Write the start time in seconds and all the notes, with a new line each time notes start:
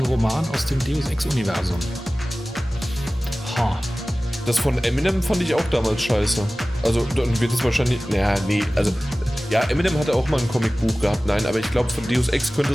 Already playing: A#3 F4 C#5
0.05 A#2, kick, closed hi-hat, ride, maracas
0.19 A#2, maracas
0.30 G#2, open hi-hat, ride, maracas
0.44 A#2, closed hi-hat, maracas
0.55 A#2, kick, clap, closed hi-hat, ride, maracas
0.69 A#2, maracas
0.80 A#2, kick, open hi-hat, ride, maracas
0.94 C#3, closed hi-hat, maracas
1.05 A#2, kick, closed hi-hat, ride, maracas
1.19 C#3, closed hi-hat, maracas
1.31 G#2, open hi-hat, ride, maracas
1.45 A#2, closed hi-hat, maracas
1.55 G#2, kick, clap, closed hi-hat, ride, maracas
1.70 A#2, kick, maracas
1.81 A#2, open hi-hat, ride, maracas
1.95 C#4, closed hi-hat, maracas
2.06 A#2, kick, closed hi-hat, ride, maracas
2.20 A#2, clap, maracas
2.31 G#2, open hi-hat, ride, maracas
2.46 A#2, closed hi-hat, maracas
2.57 A#2, kick, clap, closed hi-hat, ride, maracas
2.71 A#2, maracas
2.82 A#2, kick, open hi-hat, ride, maracas
2.96 C#3, closed hi-hat, maracas
3.07 A#2, kick, closed hi-hat, ride, maracas
3.21 C#3, closed hi-hat, maracas
3.32 G#2, open hi-hat, ride, maracas
3.47 A#2, closed hi-hat, maracas
3.57 G#2, kick, clap, closed hi-hat, ride, maracas
3.72 A#2, kick, maracas
3.83 A#2, open hi-hat, ride, maracas
3.97 C#4, closed hi-hat, maracas
4.08 A#2 C5, kick, closed hi-hat, ride, maracas
4.22 A#2, maracas
4.33 G#2, open hi-hat, ride, maracas
4.47 A#2, closed hi-hat, maracas
4.58 A#2, kick, clap, closed hi-hat, ride, maracas
4.73 A#2, maracas
4.84 A#2, kick, open hi-hat, ride, maracas
4.97 C#3, closed hi-hat, maracas
5.09 A#2, kick, closed hi-hat, ride, maracas
5.23 C#3, closed hi-hat, maracas
5.34 G#2, open hi-hat, ride, maracas
5.47 A#2, closed hi-hat, maracas
5.59 G#2, kick, clap, closed hi-hat, ride, maracas
5.73 A#2, kick, maracas
5.84 A#2, open hi-hat, ride, maracas
5.99 C#4, closed hi-hat, maracas
6.09 A#2, kick, closed hi-hat, ride, maracas
6.24 A#2, clap, maracas
6.35 G#2, open hi-hat, ride, maracas
6.49 A#2, closed hi-hat, maracas
6.60 A#2, kick, clap, closed hi-hat, ride, maracas
6.74 A#2, maracas
6.85 A#2, kick, open hi-hat, ride, maracas
6.99 C#3, closed hi-hat, maracas
7.10 A#2, kick, closed hi-hat, ride, maracas
7.25 C#3, closed hi-hat, maracas
7.35 G#2, open hi-hat, ride, maracas
7.50 A#2, closed hi-hat, maracas
7.61 G#2, kick, clap, closed hi-hat, ride, maracas
7.75 A#2, kick, maracas
7.86 A#2, open hi-hat, ride, maracas
8.00 C#4, closed hi-hat, maracas
8.11 A#2, kick, closed hi-hat, ride, maracas
8.25 A#2, maracas
8.36 G#2, open hi-hat, ride, maracas
8.51 A#2, closed hi-hat, maracas
8.62 A#2, kick, clap, closed hi-hat, ride, maracas
8.76 A#2, maracas
8.87 A#2, kick, open hi-hat, ride, maracas
9.01 C#3, closed hi-hat, maracas
9.11 A#2, kick, closed hi-hat, ride, maracas
9.26 C#3, closed hi-hat, maracas
9.37 G#2, open hi-hat, ride, maracas
9.51 A#2, closed hi-hat, maracas
9.62 G#2, kick, clap, closed hi-hat, ride, maracas
9.76 A#2, kick, maracas
9.88 A#2, open hi-hat, ride, maracas
10.02 C#4, closed hi-hat, maracas
10.13 A#2, kick, closed hi-hat, ride, maracas
10.27 A#2, clap, maracas
10.38 G#2, open hi-hat, ride, maracas
10.52 A#2, closed hi-hat, maracas
10.63 A#2, kick, clap, closed hi-hat, ride, maracas
10.77 A#2, maracas
10.89 A#2, kick, open hi-hat, ride, maracas
11.03 C#3, closed hi-hat, maracas
11.14 A#2, kick, closed hi-hat, ride, maracas
11.28 C#3, closed hi-hat, maracas
11.39 G#2, open hi-hat, ride, maracas
11.52 A#2, closed hi-hat, maracas
11.64 G#2, kick, clap, closed hi-hat, ride, maracas
11.78 A#2, kick, maracas
11.89 A#2, open hi-hat, ride, maracas
12.04 C#4, closed hi-hat, maracas
12.15 A#2 C#5, kick, closed hi-hat, crash, ride, maracas
12.29 A#2, maracas
12.40 G#2, open hi-hat, ride, maracas
12.53 A#2, closed hi-hat, maracas
12.65 A#2, kick, clap, closed hi-hat, ride, maracas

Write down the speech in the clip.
Roman aus dem Deus Ex-Universum. Ha. Das von Eminem fand ich auch damals scheiße. Also dann wird es wahrscheinlich. Naja, nee, also ja, Eminem hatte auch mal ein Comicbuch gehabt, nein, aber ich glaube, von Deus Ex könnte